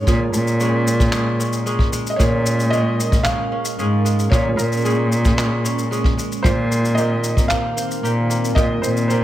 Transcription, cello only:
0.07 0.23 A#2 loud
0.34 1.85 A#2 loud
2.20 3.18 A#2 medium
3.78 4.23 G#2 medium
4.32 4.48 A#2 medium
4.58 6.09 A#2 loud
6.44 7.42 A#2 loud
8.04 8.48 A#2 medium
8.56 8.73 A#2 loud
8.83 9.23 A#2 loud

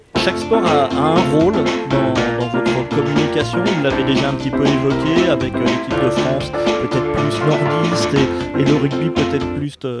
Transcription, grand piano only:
0.15 0.37 A3 medium
0.15 0.37 C4 medium
0.15 0.37 F4 medium
0.15 0.37 A4 medium
0.53 0.75 A3 medium
0.53 0.75 C4 medium
0.53 0.75 F4 medium
0.53 0.75 A4 medium
0.90 1.05 A3 medium
0.90 1.05 C4 medium
0.90 1.05 F4 medium
0.90 1.05 C5 medium
1.16 1.37 A3 medium
1.16 1.38 C4 medium
1.16 1.38 F4 medium
1.16 1.38 A4 medium
1.53 1.75 A3 medium
1.53 1.75 C4 medium
1.53 1.75 F4 medium
1.53 1.75 A4 medium
1.90 2.05 A3 medium
1.90 2.05 C4 medium
1.90 2.05 F4 medium
1.90 2.05 A4 medium
2.16 2.38 A#3 medium
2.16 2.38 D4 medium
2.16 2.38 F4 medium
2.16 2.38 A#4 medium
2.53 2.75 A#3 medium
2.53 2.75 D4 medium
2.53 2.75 F4 medium
2.53 2.76 A#4 medium
2.91 3.05 A#3 medium
2.91 3.05 D4 medium
2.91 3.06 F4 medium
2.91 3.06 A4 medium
3.15 3.37 A#3 medium
3.15 3.37 D4 medium
3.15 3.37 F4 medium
3.15 3.38 A#4 medium
3.53 3.75 A#3 medium
3.53 3.75 D4 medium
3.53 3.75 F4 medium
3.53 3.75 A#4 medium
3.90 4.41 C4 medium
3.90 4.41 E4 medium
3.90 4.41 G4 medium
3.90 4.41 C5 medium
4.53 4.75 C4 medium
4.53 4.75 E4 medium
4.53 4.75 G4 medium
4.53 4.75 C5 medium
4.90 5.05 C4 medium
4.90 5.05 E4 medium
4.90 5.05 G4 medium
4.90 5.05 A#4 medium
5.15 5.37 C4 medium
5.15 5.38 E4 medium
5.15 5.38 G4 medium
5.15 5.38 C5 medium
5.54 5.75 C4 medium
5.54 5.75 E4 medium
5.54 5.76 G4 medium
5.54 5.76 C5 medium
5.91 6.41 D4 medium
5.91 6.41 F4 medium
5.91 6.41 A4 medium
5.91 5.98 C5 medium
5.98 6.44 D5 medium
6.53 6.75 D4 medium
6.53 6.75 F4 medium
6.53 6.75 A4 medium
6.53 6.76 D5 medium
6.91 7.06 D4 medium
6.91 7.06 F4 medium
6.91 7.06 A4 medium
6.91 7.06 D5 medium
7.16 7.38 D4 medium
7.16 7.38 F4 medium
7.16 7.38 A4 medium
7.16 7.38 D5 medium
7.53 7.75 D4 medium
7.53 7.75 F4 medium
7.53 7.75 A4 medium
7.53 7.75 E5 medium
7.91 8.06 D4 medium
7.91 8.06 F4 medium
7.91 8.06 A4 medium
7.91 8.06 D5 medium
8.16 8.38 C4 medium
8.16 8.38 F4 medium
8.16 8.38 A4 medium
8.16 8.38 C5 medium
8.54 8.75 C4 medium
8.54 8.76 F4 medium
8.54 8.76 A4 medium
8.54 8.76 C5 medium
8.92 9.06 C4 medium
8.92 9.06 F4 medium
8.92 9.06 A4 medium
8.92 9.06 C5 medium
9.16 9.53 C4 medium
9.16 9.53 F4 medium
9.16 9.53 A4 medium
9.16 9.53 C5 medium

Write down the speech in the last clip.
Chaque sport a, a un rôle dans, dans, votre communication. Vous l'avez déjà un petit peu évoqué avec l'équipe de France, peut-être plus nordiste et, et le rugby peut-être plus